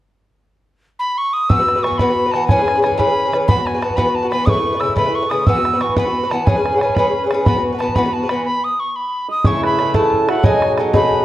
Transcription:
0.99 B5
1.18 C#6
1.33 D#6
1.49 E3 B3 F#4 B4 E6, bodhran
1.59 B3 F#4 B4
1.68 bodhran
1.75 B3 F#4 B4
1.83 E3 B3 F#4 C#6, bodhran
1.88 B4
1.92 bodhran
1.98 E3 B3 F#4 B4 B5, bodhran
2.09 B3 F#4 B4
2.26 B3 F#4 B4
2.32 E3 A5, bodhran
2.36 B3 F#4 B4
2.47 E3 C#4 G#4 G#5, bodhran
2.52 B4
2.59 C#4 G#4 B4
2.68 bodhran
2.75 G#4 B4
2.79 E3 C#4 G#5
2.84 C#4 G#4 B4, bodhran
2.92 bodhran
2.98 E3 C#4 G#4 B4 B5, bodhran
3.07 C#4 G#4 B4
3.25 C#4 G#4 B4
3.32 E3 C#4 G#4 B4, bodhran
3.48 E3 B3 F#4 B4 B5, bodhran
3.56 B3 F#4 B4
3.66 G#5, bodhran
3.74 B3 F#4 B4
3.82 E3 B3 F#4 B4 A5, bodhran
3.90 bodhran
3.96 E3 B3 F#4 B4 B5, bodhran
4.06 B3 F#4 B4
4.15 A5
4.23 B3 F#4 B4
4.30 E3 B3 F#4 B5, bodhran
4.34 B4
4.46 C#3 A3 E4 B4 C#6 D#6, bodhran
4.57 A3 E4 B4
4.73 A3 B4
4.80 C#3 A3 E4 B4 E6, bodhran
4.89 bodhran
4.96 C#3 A3 E4 B4 B5, bodhran
5.06 A3 E4 B4
5.15 C#6
5.22 A3 E4 B4
5.30 C#3 A3 E4 B4 D#6, bodhran
5.47 E3 B3 F#4 B4 E6, bodhran
5.56 B3 F#4 B4
5.65 bodhran
5.73 B3 F#4 B4
5.81 E3 B3 F#4 B4 C#6, bodhran
5.89 bodhran
5.97 E3 B3 F#4 B4 B5, bodhran
6.05 B3 F#4 B4
6.23 B3 F#4 B4
6.31 E3 B3 F#4 A5, bodhran
6.35 B4
6.46 E3 C#4 G#4 B4 G#5, bodhran
6.56 C#4 G#4 B4
6.66 bodhran
6.72 C#4 G#4 B4
6.77 E3 F#5 G#5
6.81 C#4 G#4 B4, bodhran
6.90 bodhran
6.95 E3 C#4 B5, bodhran
6.99 G#4 B4
7.07 G#4 B4
7.11 C#4
7.24 C#4 G#4 B4
7.31 E3 C#4 G#4 B4, bodhran
7.45 E3 B3 F#4 B4 B5, bodhran
7.56 B3 F#4 B4
7.73 B3 F#4 B4
7.78 E3 B3 A5, bodhran
7.83 F#4 B4
7.89 bodhran
7.95 E3 B3 F#4 B4 B5, bodhran
8.06 B3 F#4 B4
8.13 A5
8.23 B3 F#4 B4
8.29 E3 B3 F#4 B5, bodhran
8.34 B4
8.45 B5
8.64 D#6
8.80 C#6
8.96 B5
9.28 D#5 D#6
9.44 C#3 A3 E4 A4 C#5 C#6, bodhran
9.63 B4 B5, bodhran
9.79 C#3 A3 E4 A4, bodhran
9.94 C#3 A3 E4 A4 A5, bodhran
10.13 bodhran
10.28 A3 E4 F#4 A4 F#5, bodhran
10.43 B2 F#3 D#4 G#4 G#5, bodhran
10.62 bodhran
10.78 B2 F#3 D#4 G#4 A4, bodhran
10.93 B2 F#3 D#4 G#4 B4 B5, bodhran
11.13 bodhran

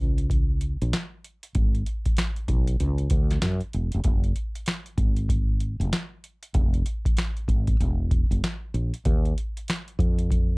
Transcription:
0.00 C#2
0.18 closed hi-hat
0.30 kick, closed hi-hat
0.61 closed hi-hat
0.82 A#1, closed hi-hat
0.93 snare, closed hi-hat
1.24 closed hi-hat
1.43 closed hi-hat
1.55 G#1, kick, closed hi-hat
1.75 closed hi-hat
1.86 closed hi-hat
2.06 kick, closed hi-hat
2.17 snare, closed hi-hat
2.36 closed hi-hat
2.48 B1, kick, closed hi-hat
2.67 closed hi-hat
2.80 C#2, closed hi-hat
2.98 closed hi-hat
3.10 D2, kick, closed hi-hat
3.31 snare, closed hi-hat
3.42 F#2, snare, closed hi-hat
3.61 closed hi-hat
3.73 E1, closed hi-hat
3.92 F1, closed hi-hat
4.04 F#1, kick, closed hi-hat
4.24 closed hi-hat
4.36 closed hi-hat
4.55 closed hi-hat
4.66 snare, closed hi-hat
4.86 closed hi-hat
4.98 G#1, kick, closed hi-hat
5.17 closed hi-hat
5.29 kick, closed hi-hat
5.60 closed hi-hat
5.80 F1, closed hi-hat
5.93 snare, closed hi-hat
6.24 closed hi-hat
6.43 closed hi-hat
6.54 F1, kick, closed hi-hat
6.74 closed hi-hat
6.86 closed hi-hat
7.05 kick, closed hi-hat
7.17 snare, closed hi-hat
7.37 closed hi-hat
7.48 G#1, kick, closed hi-hat
7.67 kick, closed hi-hat
7.80 E1, closed hi-hat
8.11 kick, closed hi-hat
8.31 F#1, closed hi-hat
8.44 snare, closed hi-hat
8.74 A#1, closed hi-hat
8.94 closed hi-hat
9.05 D#2, kick, closed hi-hat
9.25 closed hi-hat
9.38 closed hi-hat
9.57 closed hi-hat
9.68 snare, closed hi-hat
9.88 closed hi-hat
9.99 F2, kick, closed hi-hat
10.19 closed hi-hat
10.31 kick, closed hi-hat

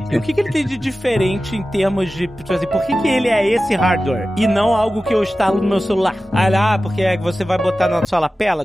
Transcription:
Already playing: G#2 D#5
1.15 C#2
2.49 C#5
2.71 E5
2.92 G#3 C#4 E4 A5
3.57 G#5
3.78 F#2 F#5
4.42 E5
4.63 D#5
5.06 C#5
5.48 G#3 A#3 F#4
6.33 G#2
7.59 C#5
7.81 D#5
8.02 C5

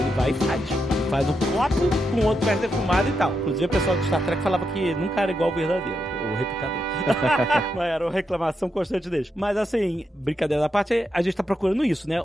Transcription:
Already playing: G1 G3 E4 B4
0.20 C3 C4 E4 G4, kick, closed hi-hat, tambourine
0.40 D2 C4 E4 G4 C5, snare, closed hi-hat, tambourine
0.70 C#2 C4 E4 G4 C5, closed hi-hat, tambourine
0.90 C2 C4 E4 G4, kick, snare, closed hi-hat, tambourine
1.20 E2 C4 E4 F#4, closed hi-hat, tambourine
1.41 C2 C4 E4 G4 C5, snare, closed hi-hat, tambourine
1.70 C4 E4 G4, kick, closed hi-hat, tambourine
1.81 C2 E4 G4 C5
1.91 G1 C4 E4 G4, kick, snare, closed hi-hat, tambourine
2.21 C3 C4 E4 A4 E5, kick, closed hi-hat, tambourine
2.41 G2 C4 E4 G4 A4 C5 A5, snare, closed hi-hat, tambourine
2.58 snare
2.71 A1 C4 E4 F#4 G4 C5 G5, closed hi-hat, tambourine
2.82 G#1
2.90 G1 G3 B3 D4 G4 B4, kick, snare, tambourine
2.96 G4 B4
3.70 G1 G3 B3 D4 B4, kick, crash, tambourine
3.75 G4 B4

